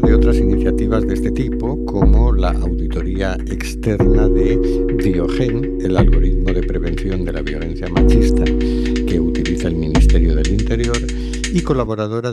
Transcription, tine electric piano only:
X:1
M:4/4
L:1/8
Q:"Swing 16ths" 1/4=121
K:G#m
V:1 name="Tine electric piano"
[B,DFA]8- | [B,DFA]8 | [C^EFA]8- | [C^EFA]8 |
[B,DFA]8- | [B,DFA]8 |]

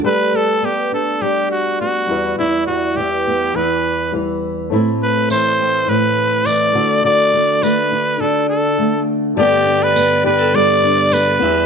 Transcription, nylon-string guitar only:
X:1
M:4/4
L:1/16
Q:1/4=103
K:G
V:1 name="Nylon-string guitar"
[G,A]2 B,2 B,2 D2 G,4 B,2 E,,2 | [E,,E]2 G,2 E,2 B,2 E,,4 E,4 | [A,,E]4 E,2 C2 A,,4 E,2 D,2 | [D,F]2 A,2 A,2 D2 D,4 A,4 |
G,2 D2 B,2 G A G,2 D2 B,2 E,,2 |]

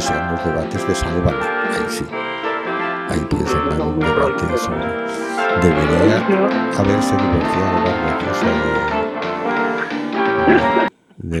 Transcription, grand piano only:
X:1
M:4/4
L:1/8
Q:"Swing" 1/4=176
K:F
V:1 name="Grand piano"
[F,CGe]2 z [F,CEG]3 [F,CEA] z | z [G,B,FA] z4 z [F,CEc]- | [F,CEc]2 z [_G,CDA]3 z2 | z [F,B,DG] z [E,B,CG] z4 |
z8 | z8 | z8 | z8 |]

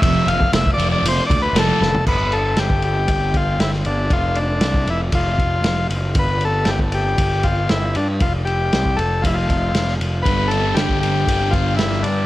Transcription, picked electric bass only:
X:1
M:4/4
L:1/8
Q:1/4=117
K:Gmix
V:1 name="Picked electric bass" clef=bass
F,,, F,,, F,,, F,,, F,,, D,, F,,, F,,, | G,,,2 G,,,2 G,,,2 G,,, G,,, | F,,,2 C,, F,,, F,,, F,,, F,,, ^F,,, | G,,,2 G,,,2 G,,,2 G,,, G,, |
F,,,2 C,, F,,, F,,, F,,, F,,, F,,, | G,,,2 G,,,2 G,,,2 G,,, G,, |]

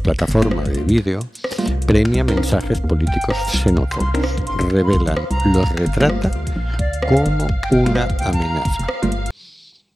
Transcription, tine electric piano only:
X:1
M:4/4
L:1/16
Q:"Swing 16ths" 1/4=129
K:Cm
V:1 name="Tine electric piano"
z3 [G,=A,B,F] z8 z [G,A,B,F] z2 | z3 [CDEB] z12 | z3 [CDEB] z12 | z3 [G,=A,B,F] z12 |
z3 [G,=A,B,F] z8 z [G,A,B,F] z2 |]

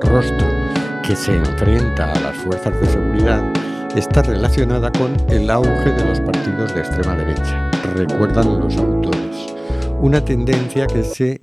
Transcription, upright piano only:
X:1
M:4/4
L:1/16
Q:"Swing 16ths" 1/4=86
K:Bdor
V:1 name="Upright piano"
c z12 F c A- | A z8 z3 B2 c e- | e z12 z3 | z12 z A B c |]
V:2 name="Upright piano"
[D,A,B,CF]2 [D,A,B,CG]6 z8 | [E,A,B,CG]2 [E,A,B,CF]6 z8 | [D,A,B,CF]2 [C,D,A,B,CE]6 z6 [D,A,B,CF]2 | [E,A,B,CG]2 [E,A,B,CE]6 z8 |]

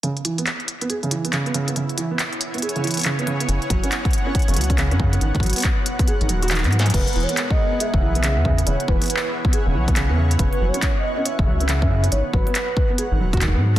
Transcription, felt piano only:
X:1
M:4/4
L:1/16
Q:"Swing 16ths" 1/4=139
K:Elyd
V:1 name="Felt piano" clef=bass
C, z E, B, z3 B, G C, E, B, C, B, C, B, | C, z E, B, z3 B, G C, E, B, C, B, C, B, | C, z F, C z3 C c C, F, C C, C C, C | D, z F, B, z3 B, G D, F, F D, B, F, F, |
C, z E, B, z3 B, G C, E, B, C, B, C, B, | C, z E, B, z3 B, G C, E, B, C, B, C, B, | C, z F, C z3 C c C, F, C C, C C, C | D, z F, B, z3 B, G D, F, F D, B, F, z |]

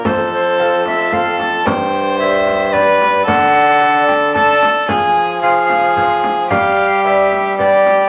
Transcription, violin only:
X:1
M:3/4
L:1/8
Q:1/4=111
K:Flyd
V:1 name="Violin"
A4 A2 | c4 B2 | A4 A2 | _A2 A4 |
G4 G2 |]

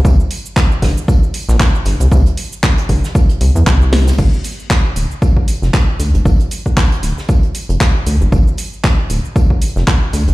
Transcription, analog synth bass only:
X:1
M:4/4
L:1/16
Q:"Swing 16ths" 1/4=116
K:Gdor
V:1 name="Analog synth bass" clef=bass
C,, z4 z G,,, z4 B,,, z2 G,,, C,, | C,, z4 z G,,, z3 C,, E,, C,,3 z | G,,, z4 z D,,, z4 F,,, z2 D,, G,,, | G,,, z4 z D,,, z4 F,,, z2 D,, G,,, |
G,,, z4 z D,,, z4 F,,, z2 D,, G,,, |]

